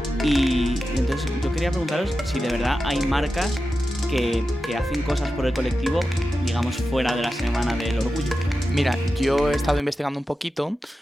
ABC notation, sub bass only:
X:1
M:4/4
L:1/16
Q:1/4=98
K:Fdor
V:1 name="Sub bass" clef=bass
F,,,3 F,,,3 C,,6 z4 | F,,,3 F,,,3 C,,6 z C,, z F,,, | B,,,3 B,,,3 F,,6 z4 | B,,,3 B,,,3 F,,6 z F,,, z B,,, |]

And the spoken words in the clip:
Y, y entonces yo quería preguntaros si de verdad hay marcas que, que hacen cosas por el colectivo, digamos, fuera de la semana del orgullo. Mira, yo he estado investigando un poquito,